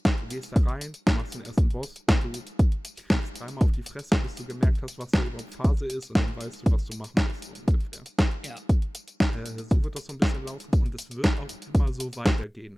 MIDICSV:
0, 0, Header, 1, 2, 480
1, 0, Start_track
1, 0, Tempo, 508475
1, 1488, Time_signature, 4, 2, 24, 8
1, 11741, End_track
2, 0, Start_track
2, 0, Title_t, "Drums"
2, 47, Note_on_c, 9, 36, 103
2, 48, Note_on_c, 9, 38, 112
2, 48, Note_on_c, 9, 42, 52
2, 48, Note_on_c, 9, 54, 28
2, 142, Note_off_c, 9, 36, 0
2, 142, Note_off_c, 9, 38, 0
2, 142, Note_off_c, 9, 42, 0
2, 142, Note_off_c, 9, 54, 0
2, 168, Note_on_c, 9, 42, 26
2, 262, Note_off_c, 9, 42, 0
2, 287, Note_on_c, 9, 42, 93
2, 287, Note_on_c, 9, 54, 66
2, 382, Note_off_c, 9, 42, 0
2, 382, Note_off_c, 9, 54, 0
2, 409, Note_on_c, 9, 42, 52
2, 409, Note_on_c, 9, 54, 38
2, 503, Note_off_c, 9, 42, 0
2, 503, Note_off_c, 9, 54, 0
2, 527, Note_on_c, 9, 36, 117
2, 528, Note_on_c, 9, 42, 51
2, 528, Note_on_c, 9, 54, 28
2, 622, Note_off_c, 9, 36, 0
2, 622, Note_off_c, 9, 42, 0
2, 622, Note_off_c, 9, 54, 0
2, 647, Note_on_c, 9, 42, 26
2, 741, Note_off_c, 9, 42, 0
2, 767, Note_on_c, 9, 42, 93
2, 767, Note_on_c, 9, 54, 68
2, 861, Note_off_c, 9, 42, 0
2, 861, Note_off_c, 9, 54, 0
2, 887, Note_on_c, 9, 42, 51
2, 887, Note_on_c, 9, 54, 38
2, 982, Note_off_c, 9, 42, 0
2, 982, Note_off_c, 9, 54, 0
2, 1007, Note_on_c, 9, 36, 106
2, 1008, Note_on_c, 9, 38, 116
2, 1008, Note_on_c, 9, 42, 53
2, 1008, Note_on_c, 9, 54, 29
2, 1102, Note_off_c, 9, 36, 0
2, 1103, Note_off_c, 9, 38, 0
2, 1103, Note_off_c, 9, 42, 0
2, 1103, Note_off_c, 9, 54, 0
2, 1129, Note_on_c, 9, 42, 26
2, 1223, Note_off_c, 9, 42, 0
2, 1248, Note_on_c, 9, 42, 90
2, 1248, Note_on_c, 9, 54, 67
2, 1342, Note_off_c, 9, 42, 0
2, 1342, Note_off_c, 9, 54, 0
2, 1369, Note_on_c, 9, 42, 52
2, 1369, Note_on_c, 9, 54, 37
2, 1463, Note_off_c, 9, 42, 0
2, 1463, Note_off_c, 9, 54, 0
2, 1488, Note_on_c, 9, 36, 112
2, 1490, Note_on_c, 9, 42, 49
2, 1490, Note_on_c, 9, 54, 25
2, 1582, Note_off_c, 9, 36, 0
2, 1584, Note_off_c, 9, 42, 0
2, 1584, Note_off_c, 9, 54, 0
2, 1609, Note_on_c, 9, 42, 26
2, 1704, Note_off_c, 9, 42, 0
2, 1729, Note_on_c, 9, 42, 86
2, 1729, Note_on_c, 9, 54, 62
2, 1823, Note_off_c, 9, 42, 0
2, 1823, Note_off_c, 9, 54, 0
2, 1849, Note_on_c, 9, 42, 52
2, 1849, Note_on_c, 9, 54, 38
2, 1944, Note_off_c, 9, 42, 0
2, 1944, Note_off_c, 9, 54, 0
2, 1968, Note_on_c, 9, 36, 105
2, 1970, Note_on_c, 9, 38, 115
2, 1970, Note_on_c, 9, 42, 50
2, 1970, Note_on_c, 9, 54, 26
2, 2062, Note_off_c, 9, 36, 0
2, 2064, Note_off_c, 9, 38, 0
2, 2064, Note_off_c, 9, 42, 0
2, 2064, Note_off_c, 9, 54, 0
2, 2089, Note_on_c, 9, 42, 25
2, 2183, Note_off_c, 9, 42, 0
2, 2209, Note_on_c, 9, 42, 88
2, 2209, Note_on_c, 9, 54, 65
2, 2303, Note_off_c, 9, 42, 0
2, 2303, Note_off_c, 9, 54, 0
2, 2328, Note_on_c, 9, 42, 52
2, 2328, Note_on_c, 9, 54, 37
2, 2423, Note_off_c, 9, 42, 0
2, 2423, Note_off_c, 9, 54, 0
2, 2448, Note_on_c, 9, 36, 118
2, 2448, Note_on_c, 9, 42, 52
2, 2448, Note_on_c, 9, 54, 27
2, 2542, Note_off_c, 9, 36, 0
2, 2542, Note_off_c, 9, 42, 0
2, 2542, Note_off_c, 9, 54, 0
2, 2567, Note_on_c, 9, 42, 26
2, 2661, Note_off_c, 9, 42, 0
2, 2688, Note_on_c, 9, 42, 93
2, 2688, Note_on_c, 9, 54, 68
2, 2782, Note_off_c, 9, 42, 0
2, 2782, Note_off_c, 9, 54, 0
2, 2808, Note_on_c, 9, 42, 52
2, 2808, Note_on_c, 9, 54, 36
2, 2902, Note_off_c, 9, 42, 0
2, 2902, Note_off_c, 9, 54, 0
2, 2927, Note_on_c, 9, 38, 122
2, 2927, Note_on_c, 9, 42, 52
2, 2927, Note_on_c, 9, 54, 28
2, 2928, Note_on_c, 9, 36, 106
2, 3022, Note_off_c, 9, 36, 0
2, 3022, Note_off_c, 9, 38, 0
2, 3022, Note_off_c, 9, 42, 0
2, 3022, Note_off_c, 9, 54, 0
2, 3048, Note_on_c, 9, 42, 26
2, 3142, Note_off_c, 9, 42, 0
2, 3167, Note_on_c, 9, 42, 91
2, 3167, Note_on_c, 9, 54, 63
2, 3261, Note_off_c, 9, 42, 0
2, 3261, Note_off_c, 9, 54, 0
2, 3287, Note_on_c, 9, 42, 50
2, 3287, Note_on_c, 9, 54, 36
2, 3382, Note_off_c, 9, 42, 0
2, 3382, Note_off_c, 9, 54, 0
2, 3406, Note_on_c, 9, 42, 47
2, 3406, Note_on_c, 9, 54, 26
2, 3408, Note_on_c, 9, 36, 117
2, 3501, Note_off_c, 9, 42, 0
2, 3501, Note_off_c, 9, 54, 0
2, 3502, Note_off_c, 9, 36, 0
2, 3527, Note_on_c, 9, 42, 25
2, 3621, Note_off_c, 9, 42, 0
2, 3646, Note_on_c, 9, 42, 84
2, 3646, Note_on_c, 9, 54, 61
2, 3740, Note_off_c, 9, 42, 0
2, 3740, Note_off_c, 9, 54, 0
2, 3767, Note_on_c, 9, 42, 50
2, 3767, Note_on_c, 9, 54, 37
2, 3862, Note_off_c, 9, 42, 0
2, 3862, Note_off_c, 9, 54, 0
2, 3887, Note_on_c, 9, 38, 112
2, 3887, Note_on_c, 9, 42, 49
2, 3887, Note_on_c, 9, 54, 26
2, 3888, Note_on_c, 9, 36, 103
2, 3981, Note_off_c, 9, 38, 0
2, 3981, Note_off_c, 9, 42, 0
2, 3981, Note_off_c, 9, 54, 0
2, 3982, Note_off_c, 9, 36, 0
2, 4006, Note_on_c, 9, 42, 24
2, 4100, Note_off_c, 9, 42, 0
2, 4127, Note_on_c, 9, 42, 87
2, 4127, Note_on_c, 9, 54, 61
2, 4221, Note_off_c, 9, 42, 0
2, 4221, Note_off_c, 9, 54, 0
2, 4247, Note_on_c, 9, 42, 49
2, 4247, Note_on_c, 9, 54, 34
2, 4342, Note_off_c, 9, 42, 0
2, 4342, Note_off_c, 9, 54, 0
2, 4367, Note_on_c, 9, 42, 49
2, 4367, Note_on_c, 9, 54, 26
2, 4368, Note_on_c, 9, 36, 119
2, 4462, Note_off_c, 9, 36, 0
2, 4462, Note_off_c, 9, 42, 0
2, 4462, Note_off_c, 9, 54, 0
2, 4487, Note_on_c, 9, 42, 24
2, 4581, Note_off_c, 9, 42, 0
2, 4607, Note_on_c, 9, 42, 88
2, 4607, Note_on_c, 9, 54, 64
2, 4702, Note_off_c, 9, 42, 0
2, 4702, Note_off_c, 9, 54, 0
2, 4727, Note_on_c, 9, 42, 51
2, 4727, Note_on_c, 9, 54, 36
2, 4821, Note_off_c, 9, 42, 0
2, 4821, Note_off_c, 9, 54, 0
2, 4847, Note_on_c, 9, 38, 119
2, 4847, Note_on_c, 9, 42, 50
2, 4847, Note_on_c, 9, 54, 26
2, 4848, Note_on_c, 9, 36, 103
2, 4942, Note_off_c, 9, 36, 0
2, 4942, Note_off_c, 9, 38, 0
2, 4942, Note_off_c, 9, 42, 0
2, 4942, Note_off_c, 9, 54, 0
2, 4968, Note_on_c, 9, 42, 25
2, 5062, Note_off_c, 9, 42, 0
2, 5087, Note_on_c, 9, 42, 86
2, 5087, Note_on_c, 9, 54, 62
2, 5182, Note_off_c, 9, 42, 0
2, 5182, Note_off_c, 9, 54, 0
2, 5208, Note_on_c, 9, 42, 47
2, 5208, Note_on_c, 9, 54, 35
2, 5302, Note_off_c, 9, 42, 0
2, 5302, Note_off_c, 9, 54, 0
2, 5328, Note_on_c, 9, 36, 109
2, 5328, Note_on_c, 9, 42, 45
2, 5328, Note_on_c, 9, 54, 26
2, 5422, Note_off_c, 9, 36, 0
2, 5423, Note_off_c, 9, 42, 0
2, 5423, Note_off_c, 9, 54, 0
2, 5448, Note_on_c, 9, 42, 24
2, 5543, Note_off_c, 9, 42, 0
2, 5567, Note_on_c, 9, 42, 81
2, 5567, Note_on_c, 9, 54, 62
2, 5661, Note_off_c, 9, 42, 0
2, 5661, Note_off_c, 9, 54, 0
2, 5687, Note_on_c, 9, 42, 47
2, 5687, Note_on_c, 9, 54, 36
2, 5781, Note_off_c, 9, 42, 0
2, 5781, Note_off_c, 9, 54, 0
2, 5808, Note_on_c, 9, 36, 101
2, 5808, Note_on_c, 9, 38, 111
2, 5808, Note_on_c, 9, 42, 48
2, 5808, Note_on_c, 9, 54, 26
2, 5902, Note_off_c, 9, 36, 0
2, 5902, Note_off_c, 9, 38, 0
2, 5902, Note_off_c, 9, 42, 0
2, 5902, Note_off_c, 9, 54, 0
2, 5928, Note_on_c, 9, 42, 22
2, 6022, Note_off_c, 9, 42, 0
2, 6047, Note_on_c, 9, 42, 84
2, 6047, Note_on_c, 9, 54, 64
2, 6141, Note_off_c, 9, 42, 0
2, 6141, Note_off_c, 9, 54, 0
2, 6169, Note_on_c, 9, 42, 47
2, 6169, Note_on_c, 9, 54, 36
2, 6263, Note_off_c, 9, 42, 0
2, 6263, Note_off_c, 9, 54, 0
2, 6288, Note_on_c, 9, 36, 115
2, 6288, Note_on_c, 9, 42, 47
2, 6288, Note_on_c, 9, 54, 27
2, 6382, Note_off_c, 9, 36, 0
2, 6383, Note_off_c, 9, 42, 0
2, 6383, Note_off_c, 9, 54, 0
2, 6407, Note_on_c, 9, 42, 23
2, 6502, Note_off_c, 9, 42, 0
2, 6527, Note_on_c, 9, 42, 86
2, 6527, Note_on_c, 9, 54, 68
2, 6622, Note_off_c, 9, 42, 0
2, 6622, Note_off_c, 9, 54, 0
2, 6648, Note_on_c, 9, 42, 48
2, 6648, Note_on_c, 9, 54, 36
2, 6742, Note_off_c, 9, 42, 0
2, 6742, Note_off_c, 9, 54, 0
2, 6767, Note_on_c, 9, 36, 105
2, 6768, Note_on_c, 9, 38, 117
2, 6768, Note_on_c, 9, 42, 48
2, 6768, Note_on_c, 9, 54, 28
2, 6862, Note_off_c, 9, 36, 0
2, 6862, Note_off_c, 9, 38, 0
2, 6862, Note_off_c, 9, 42, 0
2, 6862, Note_off_c, 9, 54, 0
2, 6888, Note_on_c, 9, 42, 25
2, 6983, Note_off_c, 9, 42, 0
2, 7007, Note_on_c, 9, 42, 84
2, 7007, Note_on_c, 9, 54, 65
2, 7101, Note_off_c, 9, 42, 0
2, 7101, Note_off_c, 9, 54, 0
2, 7129, Note_on_c, 9, 42, 49
2, 7129, Note_on_c, 9, 54, 36
2, 7223, Note_off_c, 9, 42, 0
2, 7223, Note_off_c, 9, 54, 0
2, 7247, Note_on_c, 9, 36, 103
2, 7248, Note_on_c, 9, 42, 45
2, 7248, Note_on_c, 9, 54, 27
2, 7341, Note_off_c, 9, 36, 0
2, 7342, Note_off_c, 9, 42, 0
2, 7342, Note_off_c, 9, 54, 0
2, 7367, Note_on_c, 9, 42, 23
2, 7462, Note_off_c, 9, 42, 0
2, 7486, Note_on_c, 9, 42, 83
2, 7486, Note_on_c, 9, 54, 65
2, 7580, Note_off_c, 9, 42, 0
2, 7580, Note_off_c, 9, 54, 0
2, 7607, Note_on_c, 9, 42, 49
2, 7607, Note_on_c, 9, 54, 36
2, 7701, Note_off_c, 9, 42, 0
2, 7701, Note_off_c, 9, 54, 0
2, 7727, Note_on_c, 9, 36, 97
2, 7728, Note_on_c, 9, 38, 105
2, 7728, Note_on_c, 9, 42, 46
2, 7728, Note_on_c, 9, 54, 27
2, 7821, Note_off_c, 9, 36, 0
2, 7822, Note_off_c, 9, 38, 0
2, 7822, Note_off_c, 9, 42, 0
2, 7822, Note_off_c, 9, 54, 0
2, 7847, Note_on_c, 9, 42, 23
2, 7942, Note_off_c, 9, 42, 0
2, 7968, Note_on_c, 9, 42, 83
2, 7968, Note_on_c, 9, 54, 66
2, 8063, Note_off_c, 9, 42, 0
2, 8063, Note_off_c, 9, 54, 0
2, 8087, Note_on_c, 9, 42, 47
2, 8087, Note_on_c, 9, 54, 37
2, 8182, Note_off_c, 9, 42, 0
2, 8182, Note_off_c, 9, 54, 0
2, 8207, Note_on_c, 9, 36, 105
2, 8207, Note_on_c, 9, 42, 47
2, 8207, Note_on_c, 9, 54, 28
2, 8301, Note_off_c, 9, 36, 0
2, 8301, Note_off_c, 9, 42, 0
2, 8301, Note_off_c, 9, 54, 0
2, 8327, Note_on_c, 9, 42, 24
2, 8422, Note_off_c, 9, 42, 0
2, 8446, Note_on_c, 9, 42, 87
2, 8446, Note_on_c, 9, 54, 69
2, 8541, Note_off_c, 9, 42, 0
2, 8541, Note_off_c, 9, 54, 0
2, 8568, Note_on_c, 9, 42, 47
2, 8568, Note_on_c, 9, 54, 37
2, 8662, Note_off_c, 9, 42, 0
2, 8662, Note_off_c, 9, 54, 0
2, 8687, Note_on_c, 9, 36, 100
2, 8687, Note_on_c, 9, 38, 114
2, 8687, Note_on_c, 9, 42, 49
2, 8687, Note_on_c, 9, 54, 29
2, 8781, Note_off_c, 9, 36, 0
2, 8782, Note_off_c, 9, 38, 0
2, 8782, Note_off_c, 9, 42, 0
2, 8782, Note_off_c, 9, 54, 0
2, 8807, Note_on_c, 9, 42, 24
2, 8902, Note_off_c, 9, 42, 0
2, 8926, Note_on_c, 9, 42, 84
2, 8926, Note_on_c, 9, 54, 65
2, 9021, Note_off_c, 9, 42, 0
2, 9021, Note_off_c, 9, 54, 0
2, 9047, Note_on_c, 9, 42, 46
2, 9047, Note_on_c, 9, 54, 37
2, 9141, Note_off_c, 9, 42, 0
2, 9141, Note_off_c, 9, 54, 0
2, 9167, Note_on_c, 9, 36, 103
2, 9167, Note_on_c, 9, 42, 47
2, 9167, Note_on_c, 9, 54, 27
2, 9261, Note_off_c, 9, 42, 0
2, 9261, Note_off_c, 9, 54, 0
2, 9262, Note_off_c, 9, 36, 0
2, 9286, Note_on_c, 9, 42, 25
2, 9381, Note_off_c, 9, 42, 0
2, 9406, Note_on_c, 9, 42, 88
2, 9406, Note_on_c, 9, 54, 67
2, 9500, Note_off_c, 9, 42, 0
2, 9500, Note_off_c, 9, 54, 0
2, 9527, Note_on_c, 9, 42, 51
2, 9527, Note_on_c, 9, 54, 40
2, 9621, Note_off_c, 9, 42, 0
2, 9621, Note_off_c, 9, 54, 0
2, 9648, Note_on_c, 9, 36, 93
2, 9648, Note_on_c, 9, 38, 104
2, 9648, Note_on_c, 9, 42, 47
2, 9648, Note_on_c, 9, 54, 28
2, 9742, Note_off_c, 9, 36, 0
2, 9743, Note_off_c, 9, 38, 0
2, 9743, Note_off_c, 9, 42, 0
2, 9743, Note_off_c, 9, 54, 0
2, 9767, Note_on_c, 9, 42, 24
2, 9861, Note_off_c, 9, 42, 0
2, 9888, Note_on_c, 9, 42, 86
2, 9888, Note_on_c, 9, 54, 68
2, 9982, Note_off_c, 9, 42, 0
2, 9982, Note_off_c, 9, 54, 0
2, 10008, Note_on_c, 9, 42, 49
2, 10008, Note_on_c, 9, 54, 38
2, 10102, Note_off_c, 9, 42, 0
2, 10102, Note_off_c, 9, 54, 0
2, 10128, Note_on_c, 9, 36, 108
2, 10128, Note_on_c, 9, 42, 48
2, 10128, Note_on_c, 9, 54, 28
2, 10222, Note_off_c, 9, 42, 0
2, 10222, Note_off_c, 9, 54, 0
2, 10223, Note_off_c, 9, 36, 0
2, 10249, Note_on_c, 9, 42, 25
2, 10344, Note_off_c, 9, 42, 0
2, 10370, Note_on_c, 9, 42, 91
2, 10370, Note_on_c, 9, 54, 72
2, 10464, Note_off_c, 9, 42, 0
2, 10464, Note_off_c, 9, 54, 0
2, 10490, Note_on_c, 9, 42, 49
2, 10490, Note_on_c, 9, 54, 40
2, 10584, Note_off_c, 9, 42, 0
2, 10584, Note_off_c, 9, 54, 0
2, 10608, Note_on_c, 9, 36, 93
2, 10610, Note_on_c, 9, 38, 112
2, 10610, Note_on_c, 9, 42, 49
2, 10610, Note_on_c, 9, 54, 29
2, 10703, Note_off_c, 9, 36, 0
2, 10704, Note_off_c, 9, 38, 0
2, 10704, Note_off_c, 9, 42, 0
2, 10704, Note_off_c, 9, 54, 0
2, 10730, Note_on_c, 9, 42, 25
2, 10824, Note_off_c, 9, 42, 0
2, 10849, Note_on_c, 9, 42, 85
2, 10849, Note_on_c, 9, 54, 67
2, 10943, Note_off_c, 9, 42, 0
2, 10943, Note_off_c, 9, 54, 0
2, 10969, Note_on_c, 9, 42, 48
2, 10969, Note_on_c, 9, 54, 38
2, 11064, Note_off_c, 9, 42, 0
2, 11064, Note_off_c, 9, 54, 0
2, 11088, Note_on_c, 9, 36, 106
2, 11089, Note_on_c, 9, 42, 48
2, 11089, Note_on_c, 9, 54, 29
2, 11183, Note_off_c, 9, 36, 0
2, 11183, Note_off_c, 9, 42, 0
2, 11183, Note_off_c, 9, 54, 0
2, 11208, Note_on_c, 9, 42, 25
2, 11303, Note_off_c, 9, 42, 0
2, 11329, Note_on_c, 9, 42, 89
2, 11329, Note_on_c, 9, 54, 67
2, 11423, Note_off_c, 9, 42, 0
2, 11423, Note_off_c, 9, 54, 0
2, 11449, Note_on_c, 9, 42, 51
2, 11449, Note_on_c, 9, 54, 40
2, 11543, Note_off_c, 9, 42, 0
2, 11543, Note_off_c, 9, 54, 0
2, 11568, Note_on_c, 9, 36, 98
2, 11570, Note_on_c, 9, 38, 109
2, 11570, Note_on_c, 9, 42, 50
2, 11570, Note_on_c, 9, 54, 29
2, 11663, Note_off_c, 9, 36, 0
2, 11664, Note_off_c, 9, 38, 0
2, 11664, Note_off_c, 9, 42, 0
2, 11664, Note_off_c, 9, 54, 0
2, 11689, Note_on_c, 9, 42, 25
2, 11741, Note_off_c, 9, 42, 0
2, 11741, End_track
0, 0, End_of_file